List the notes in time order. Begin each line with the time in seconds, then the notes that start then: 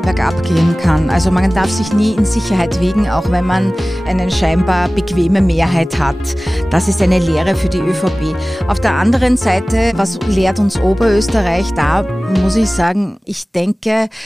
0.03 F2 F3 A3 C4 F4 A4, kick, closed hi-hat
0.17 A3, closed hi-hat
0.30 F3 C4 F4 A4 C5, closed hi-hat
0.44 F3, closed hi-hat
0.57 C4 F4 A4, snare, closed hi-hat
0.70 F4, closed hi-hat
0.84 F2 C4 F4 A4, kick, closed hi-hat
0.97 closed hi-hat
1.10 F2 F3 C4 F4 A4 C5, kick, closed hi-hat
1.24 A3, closed hi-hat
1.37 F3 C4 F4 A4, kick, closed hi-hat
1.51 F3, closed hi-hat
1.64 F2 C4 F4 A4, snare, closed hi-hat
1.78 F4, closed hi-hat
1.91 F2 C4 F4 C5, closed hi-hat
2.04 C4, closed hi-hat
2.18 A#1 C#4 F4 A#4, kick
2.44 C#4 F4 A#4
2.71 C#4 F4 A#4 C#5, kick, snare
2.98 A#1 C#4 F4 A#4
3.25 A#1 C#4 F4 A#4 C5, kick
3.52 A#2 C#4 F4 A#4
3.64 A#4
3.78 A#1 C#4 F4 G#4 A#4, kick, snare
4.05 A#1 C#4 F4 A#4
4.32 C#2 C#4 F4 G#4, kick
4.59 C#4 F4 G#4
4.86 C#4 F4 G#4, kick, snare
5.12 C#2 C#4 F4 G#4
5.39 C#2 C#4 F4 A#4, kick
5.66 C#3 C#4 F4 G#4
5.93 C#2 C#4 F4 G#4, kick, snare
6.20 C#2 C#4 F4 G#4
6.46 D#2 D#4 F#4 A#4, kick
6.73 D#4 F#4 G#4
7.00 D#4 F#4 A#4 C5, kick, snare
7.27 D#2 D#4 F#4 A#4
7.54 D#2 D#4 F#4 A#4 C#5, kick
7.80 D#3 D#4 F#4 A#4
8.07 D#2 D#4 F#4 A#4, kick, snare
8.34 D#2 D#4 F#4 A#4
8.61 F2 C4 F4 A4 C5, kick
8.88 C4 F4 A4
9.14 C4 F4 C5, kick, snare
9.41 F2 C4 F4 A4
9.68 F2 C4 F4 A4, kick
9.95 F3 C4 F4 A4
10.21 F2 C4 F4 A4, kick, snare
10.48 F2 C4 F4 C5
10.75 A#1 C#4 F4 A#4, kick
11.02 C#4 F4 A#4
11.28 C#4 F4 A#4, kick, snare
11.55 A#1 C#4 F4 A#4
11.82 A#1 C#4 F4 A#4 C#5, kick
12.09 A#2 C#4 F4 G#4
12.22 D#5
12.35 A#1 C#4 F4 G#4, kick, snare
12.62 A#1 C#4 F4 A#4 F5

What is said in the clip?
bergab gehen kann. Also man darf sich nie in Sicherheit wiegen, auch wenn man eine scheinbar bequeme Mehrheit hat. Das ist eine Lehre für die ÖVP. Auf der anderen Seite, was lehrt uns Oberösterreich? Da muss ich sagen, ich denke,